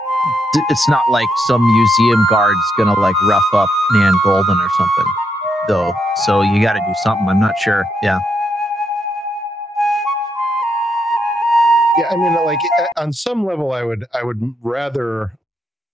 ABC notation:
X:1
M:6/8
L:1/16
Q:3/8=77
K:Cphr
V:1 name="Flute"
c'4 a2 b3 c' d'2 | c'4 f'2 e'3 d' c'2 | [K:Ab] e'3 d' e'2 f'2 d'2 e'2 | d'3 c' b2 e3 f g2 |
a4 f2 g3 f g2 | a8- a2 z2 | a2 d'2 c'2 b4 a2 | b4 g2 a4 f2 |]